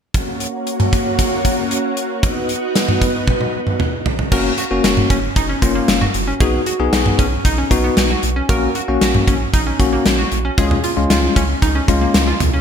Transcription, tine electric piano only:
4.32 A#3 C#4 F#4
4.71 A#3 C#4 F#4
5.62 A#3 C#4 F4
6.41 B3 D#4 F#4
6.80 B3 D#4 G#4
7.71 B3 D#4 F#4
8.49 A#3 C#4 F#4
8.88 A#3 C#4 F#4
9.80 A#3 C#4 F#4
10.58 G#3 C#4 F4
10.97 G#3 C#4 F4
11.88 G#3 C#4 F4

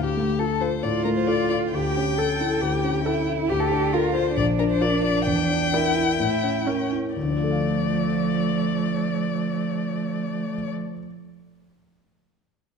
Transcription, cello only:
0.83 F4
1.74 G4
2.18 A4
2.61 G4
3.05 E4
3.50 G4
3.93 F4
4.37 D4
5.74 E4
6.19 E4
6.66 C#4
7.16 F3

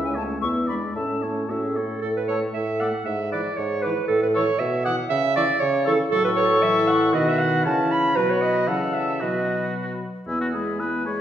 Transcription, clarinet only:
Already playing: E4
0.16 C#4
0.42 E4
0.68 D4
0.95 E4
1.22 C#4
1.48 F#4
1.63 G#4
1.75 A4
2.01 A4
2.17 B4
2.28 C#5
2.54 E5
2.80 F#5
3.06 E5
3.32 D5
3.57 C#5
3.83 B4
4.08 A4
4.23 B4
4.35 C#5
4.59 E5
4.85 F#5
5.10 E5
5.36 D5
5.60 C#5
5.87 A4
6.11 A4
6.25 B4
6.36 C#5
6.63 E5
6.88 F#5
7.14 D#5
7.28 E5
7.39 F#5
7.66 A5
7.91 B5
8.16 B4
8.30 C#5
8.41 D#5
8.68 F#5
8.94 E5
9.22 D#5
10.27 E4
10.54 G#4
10.80 E4
11.05 G#4

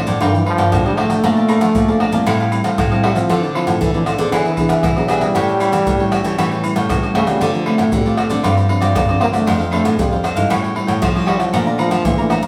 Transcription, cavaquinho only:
0.06 A4 C5 D5
0.20 F4 A#4 D5 G5
0.34 A#4 D5 G5
0.46 muted cavaquinho stroke
0.57 A#4 D5 G5
0.84 A#4 D5 G5
0.97 F4 A#4 D5 G5
1.09 A#4 D5 G5
1.23 A#4 D5 F5 A5
1.37 D5 F5 A5
1.49 A#4 D5 F5 A5
1.61 muted cavaquinho stroke
1.88 D5 F5 A5
2.01 A#4 D5 F5 A5
2.13 D5 F5 A5
2.26 E4 A4 C5 F5
2.40 A4 C5 F5
2.52 muted cavaquinho stroke
2.64 A4 C5 F5
2.91 A4 C5 F5
3.03 E4 A4 C5 F5
3.16 A4 C5 F5
3.30 F4 A4 C5 D5
3.44 A4 C5 D5
3.55 F4 A4 C5 D5
3.68 muted cavaquinho stroke
3.95 A4 C5 D5
4.07 F4 A4 C5 D5
4.19 A4 C5 D5
4.33 D4 G#4 B4 E5
4.46 G#4 B4 E5
4.59 muted cavaquinho stroke
4.71 G#4 B4 E5
4.98 G#4 B4 E5
5.10 D4 G#4 B4 E5
5.22 G#4 B4 E5
5.35 G4 A4 C#5 G5
5.48 A4 C#5 G5
5.60 G4 A4 C#5 G5
5.72 muted cavaquinho stroke
6.00 A4 C#5 G5
6.12 G4 A4 C#5 G5
6.24 A4 C#5 G5
6.38 G4 A4 C#5 G5
6.51 A4 C#5 G5
6.63 muted cavaquinho stroke
6.76 A4 C#5 G5
7.03 A4 C#5 G5
7.15 G4 A4 C#5 G5
7.27 A4 C#5 G5
7.41 F4 A4 C5 D5
7.55 A4 C5
7.66 F4 A4 C5 D5
7.79 muted cavaquinho stroke
8.06 A4 C5 D5
8.17 F4 A4 C5 D5
8.29 A4 C5 D5
8.43 F4 G4 C5 D5
8.56 G4 C5 D5
8.68 muted cavaquinho stroke
8.80 G4 C5 D5
9.08 G4 C5 D5
9.20 F4 G4 C5 D5
9.32 G4 C5 D5
9.46 D4 A4 C5 F5
9.59 A4 C5 F5
9.71 D4 A4 C5 F5
9.84 muted cavaquinho stroke
10.11 A4 C5 F5
10.23 D4 A4 C5 F5
10.35 A4 C5 F5
10.50 G4 A4 C#5 G5
10.63 A4 C#5 G5
10.75 muted cavaquinho stroke
10.87 A4 C#5 G5
11.14 A4 C#5 G5
11.26 G4 A4 C#5 G5
11.39 A4 C#5 G5
11.53 A4 D5 F5 A#5
11.66 D5 F5 A#5
11.78 A4 D5 F5 A#5
11.90 muted cavaquinho stroke
12.18 D5 F5 A#5
12.30 A4 D5 F5 A#5
12.42 D5 F5 A#5

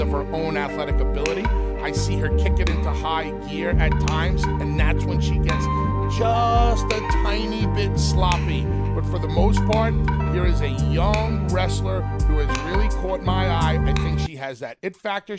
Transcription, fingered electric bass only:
Already playing: D2
0.20 G1
1.96 G1
2.31 D2
3.02 G1
3.72 D2
4.78 G1
5.14 D2
5.84 G1
7.61 G1
7.96 D2
8.67 G1
9.37 G2
9.72 D2
10.43 G1
10.79 D2
11.49 G1
13.26 G1
13.61 D2

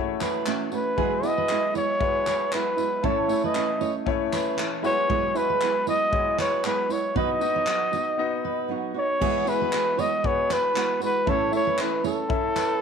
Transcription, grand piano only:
Already playing: A3 E4 F#4 C#5 D#5
0.97 G#3 E4 F#4 B4
1.23 G#3 E4 F#4 B4
1.99 G#3 E4 F#4 B4
3.03 A3 C#4 E4 C#5
3.28 A3 C#4 E4 C#5
4.06 A3 C#4 E4 C#5
4.83 G#3 E4 F#4 B4
5.34 G#3 E4 F#4 B4
6.11 G#3 E4 F#4 C#5
7.15 B3 D#4 F#4 D#5
7.40 B3 D#4 F#4 D#5
8.18 B3 D#4 F#4 D#5
9.20 B3 F#4 G#4 E5
9.46 B3 F#4 G#4 E5
10.23 B3 F#4 G#4 B4
11.26 C#4 E4 A4 E5
11.51 C#4 E4 A4 E5
12.29 C#4 E4 A4 E5

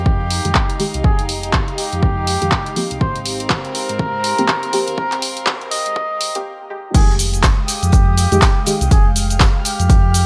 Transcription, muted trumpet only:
Already playing: G4
1.04 G#4
1.78 G4
3.01 C5
3.75 A#4
4.98 A#4
5.72 D#5
6.95 G#4
7.68 G4
8.91 G#4
9.65 G4

